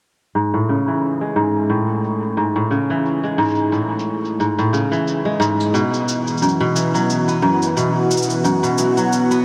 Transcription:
0.35 kora G#2, cabasa
0.54 kora A2, cabasa
0.69 kora C#3, cabasa
0.88 kora E3, cabasa
1.03 cabasa
1.21 kora G#3
1.36 kora G#2, cabasa
1.56 cabasa
1.70 kora A2, cabasa
1.89 cabasa
2.04 cabasa
2.24 cabasa
2.37 kora G#2, cabasa
2.56 kora A2
2.71 kora C#3, cabasa
2.90 kora E3, cabasa
3.06 cabasa
3.23 kora G#3, cabasa
3.38 kora G#2, cabasa
3.42 cabasa
3.45 cabasa
3.48 cabasa
3.51 cabasa
3.55 cabasa
3.58 cabasa
3.72 kora A2, cabasa
3.99 cabasa
4.25 cabasa
4.40 kora G#2, cabasa
4.59 kora A2, cabasa
4.73 kora C#3, cabasa
4.92 kora E3, cabasa
5.08 cabasa
5.25 kora G#3
5.40 kora G#2, cabasa
5.60 cabasa
5.74 kora B2, analog synth pad E3, cabasa
5.94 cabasa
6.08 cabasa
6.27 cabasa
6.38 analog synth pad B3, cabasa
6.42 kora F#2, cabasa
6.49 cabasa
6.54 analog synth pad F#4
6.61 kora B2
6.75 kora E3, cabasa
6.89 analog synth pad F#5
6.94 kora F#3, cabasa
7.10 cabasa
7.28 kora B3, cabasa
7.42 kora F#2
7.62 cabasa
7.77 kora B2, cabasa
8.11 cabasa
8.17 cabasa
8.22 cabasa
8.30 cabasa
8.44 kora F#2, cabasa
8.63 kora B2, cabasa
8.78 kora E3, cabasa
8.97 kora F#3, cabasa
9.13 cabasa
9.31 kora B3, cabasa

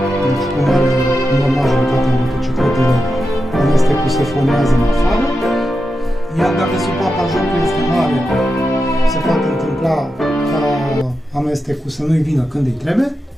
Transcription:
Already playing: grand piano G1 G2 G3 D4 F4 B4, string section D4 F4 B4
0.66 grand piano C2 C3 G3 C4 E4 C5, string section F4 G4
0.70 grand piano F4, string section C5
1.62 grand piano C2 C3 G3 C4 E4 A#4, string section C4 E4 G4
1.71 grand piano C5
2.57 grand piano F1 F2 G#3 C4 F4 C5, string section A3 C4 F4
2.64 grand piano A3
3.24 string section A4
3.52 grand piano F1 F2 A3 D#4 G4 D5, string section C4 D#4
3.57 string section G4
4.47 grand piano A#1 A#2 A#3 D4 F4 D5, string section A#3 D4 F4
5.42 grand piano A#3 D4 F4 C5
5.51 grand piano D5
6.39 grand piano G1 G2 G3 D4 F4 B4, string section B3 D4 F4
7.04 string section A4
7.34 grand piano G3 D4 F4 G4, string section B3 D4 G4
8.29 grand piano C2 C3 G3 C4 E4 A#4, string section G3 C4 E4
8.38 grand piano C5
9.24 grand piano G3 C4 E4 A4
9.33 grand piano A#4
10.19 grand piano D2 D3 A3 D4 E4 D5, string section A3 D4 F4
10.27 grand piano F4
10.86 string section A4

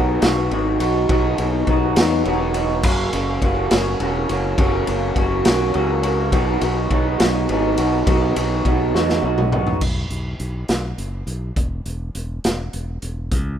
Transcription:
Already playing: fingered electric bass B1, clean electric guitar B2 F#3 B3 D#4 F#4
0.21 fingered electric bass B1, clean electric guitar B3 D#4 F#4, snare, ride
0.50 fingered electric bass G#1, clean electric guitar F#3 B3 D#4 F#4, ride
0.80 fingered electric bass B1, clean electric guitar B3 D#4 F#4, ride
1.09 fingered electric bass B1, clean electric guitar B2 F#3 B3 D#4 F#4, kick, ride
1.38 fingered electric bass B1, clean electric guitar B3 D#4 F#4, ride
1.67 fingered electric bass B1, clean electric guitar F#3 B3 D#4 F#4, kick, ride
1.96 fingered electric bass E2, clean electric guitar B3 D#4 F#4, snare, ride
2.25 fingered electric bass E1, clean electric guitar F#3 B3 D#4 F#4, ride
2.54 clean electric guitar B3 D#4 F#4, ride
2.83 fingered electric bass F#1, clean electric guitar F#2 C#3 F#3 A#3 C#4 F#4, kick, crash
3.12 fingered electric bass F#1, clean electric guitar F#3 A#3 C#4 F#4, ride
3.41 fingered electric bass F#1, clean electric guitar F#3 A#3 C#4 F#4, kick, ride
3.71 fingered electric bass F#1, clean electric guitar F#3 A#3 C#4 F#4, snare, ride
4.00 fingered electric bass E1, clean electric guitar F#3 A#3 C#4 F#4, ride
4.29 fingered electric bass F#1, clean electric guitar F#3 A#3 C#4 F#4, ride
4.58 fingered electric bass F#1, clean electric guitar F#2 C#3 F#3 A#3 C#4 F#4, kick, ride
4.87 fingered electric bass F#1, clean electric guitar F#3 A#3 C#4 F#4, ride
5.15 fingered electric bass F#1, clean electric guitar F#3 A#3 C#4 F#4, kick, ride
5.45 fingered electric bass B1, clean electric guitar F#3 A#3 C#4 F#4, snare, ride
5.74 fingered electric bass C#2, clean electric guitar F#3 A#3 C#4 F#4, ride
6.03 clean electric guitar F#3 A#3 C#4 F#4, ride
6.31 fingered electric bass B1, clean electric guitar B2 F#3 B3 D#4 F#4, kick, ride
6.61 fingered electric bass B1, clean electric guitar B3 D#4 F#4, ride
6.90 fingered electric bass B1, clean electric guitar F#3 B3 D#4 F#4, kick, ride
7.19 fingered electric bass B1, clean electric guitar B3 D#4 F#4, snare, ride
7.49 fingered electric bass G#1, clean electric guitar F#3 B3 D#4 F#4, ride
7.77 fingered electric bass B1, clean electric guitar B3 D#4 F#4, ride
8.06 fingered electric bass B1, clean electric guitar B2 F#3 B3 D#4 F#4, kick, ride
8.36 fingered electric bass B1, clean electric guitar B3 D#4 F#4, ride
8.65 fingered electric bass B1, clean electric guitar F#3 B3 D#4 F#4, kick, ride
8.94 fingered electric bass E2, clean electric guitar B3 D#4 F#4, snare
9.10 snare
9.22 fingered electric bass B1, clean electric guitar F#3 B3 D#4 F#4
9.38 mid tom
9.52 clean electric guitar B3 D#4 F#4, mid tom
9.67 floor tom
9.81 fingered electric bass B1, kick, crash
10.10 fingered electric bass B1, closed hi-hat
10.40 fingered electric bass B1, closed hi-hat
10.68 fingered electric bass B1, snare, closed hi-hat
10.98 fingered electric bass F#1, closed hi-hat
11.27 fingered electric bass B1, closed hi-hat
11.56 fingered electric bass E1, kick, closed hi-hat
11.86 fingered electric bass E1, closed hi-hat
12.15 fingered electric bass E1, closed hi-hat
12.44 fingered electric bass E1, snare, closed hi-hat
12.73 fingered electric bass E1, closed hi-hat
13.02 fingered electric bass E1, closed hi-hat
13.32 fingered electric bass C#2, kick, closed hi-hat

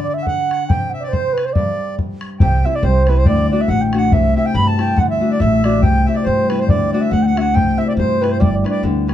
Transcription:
Already playing: harp D3
0.03 flute D5
0.09 accordion D5
0.14 flute E5, accordion E5
0.23 flute F#5, bodhran
0.28 accordion F#5
0.51 accordion F#5, bodhran
0.68 harp C3, flute G5, accordion G5, bodhran
0.90 accordion E5, flute F#5
1.00 flute D5, accordion D5
1.08 flute C5, accordion C5
1.13 bodhran
1.33 flute B4, accordion B4
1.38 bodhran
1.45 flute C5, accordion C5
1.53 harp G2, flute D5, accordion D5, bodhran
1.99 bodhran
2.21 bodhran
2.39 upright bass C2, harp C3, accordion G5, bodhran
2.43 flute G5
2.64 harp C4 E4 G4, accordion E5, flute E5
2.74 accordion D5, flute D5
2.83 upright bass C2, harp G3, accordion C5, flute C5, bodhran
3.04 harp C4, accordion B4 C5, bodhran
3.09 harp E4 G4, flute B4
3.17 accordion C5, flute C5
3.25 upright bass D2, harp D3, accordion D5, flute D5, bodhran
3.51 harp A3 D4 F#4, flute D5, accordion D5
3.60 accordion E5, flute E5
3.68 upright bass A1, harp A3, accordion F#5, flute F#5, bodhran
3.81 flute G5
3.93 harp A3 D4 F#4, bodhran
3.98 accordion F#5, flute F#5
4.12 upright bass C2, harp C3, accordion E5, flute E5, bodhran
4.36 harp C4 E4 G4, accordion E5, flute E5
4.45 accordion G5, flute G5
4.54 upright bass G2, harp G3, accordion B5, flute B5, bodhran
4.67 accordion A5, flute A5
4.78 harp C4 E4 G4, flute G5, bodhran
4.96 upright bass D2, harp D3, accordion F#5, flute F#5, bodhran
5.10 flute E5, accordion E5
5.20 harp A3 D4 F#4
5.31 accordion D5, flute D5
5.39 upright bass A1, harp A3, accordion E5, flute E5, bodhran
5.64 harp A3 D4 F#4, flute D5, bodhran
5.82 upright bass C2, harp C3, accordion G5, flute G5, bodhran
6.06 harp C4 E4 G4, accordion E5, flute E5
6.14 accordion D5, flute D5
6.24 upright bass G2, harp G3, accordion C5, flute C5, bodhran
6.49 harp C4 E4 G4, accordion B4, flute B4, bodhran
6.59 accordion C5, flute C5
6.68 upright bass D2, harp D3, flute D5, accordion D5, bodhran
6.93 harp A3 D4 F#4, accordion D5, flute D5
7.01 flute E5, accordion E5
7.11 upright bass D2, harp A3, flute F#5, accordion F#5, bodhran
7.23 flute G5
7.27 flute F#5, accordion F#5
7.36 harp A3 D4 F#4, flute E5, accordion F#5, bodhran
7.41 flute F#5
7.53 upright bass C2, harp C3, accordion G5, flute G5, bodhran
7.77 harp C4 E4 G4, flute E5, accordion E5
7.87 flute D5, accordion D5
7.97 upright bass G2, harp G3, flute C5, accordion C5, bodhran
8.21 harp C4 E4 G4, accordion B4, flute B4, bodhran
8.31 accordion C5, flute C5
8.39 upright bass G1, harp G3, accordion C5 D5, flute D5, bodhran
8.54 flute D5
8.64 harp D4 G4 B4, bodhran
8.69 flute D5, accordion D5
8.83 upright bass D2, harp D3, bodhran
9.07 harp D4 G4 B4, bodhran

